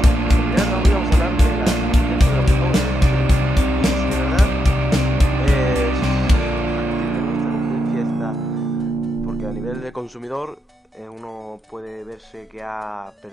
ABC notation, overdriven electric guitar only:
X:1
M:4/4
L:1/8
Q:1/4=110
K:Bb
V:1 name="Overdriven electric guitar"
[B,,F,A,DF] [A,DF] [B,,F,A,DF] [A,DF] [F,A,DF] [A,DF] [B,,F,A,DF] [A,DF] | [C,G,CEGd] [CEGd] [C,G,CEGd] [CEGd] [CEGd] [CEGd] [C,G,CEGd] [CEGd] | [C,G,CEGd] [CEGd] [C,G,CEGd] [CEGd] [CEGd] [CEGd] [C,G,CEGd] [B,DFAd]- | [B,DFAd]8- |
[B,DFAd]8 |]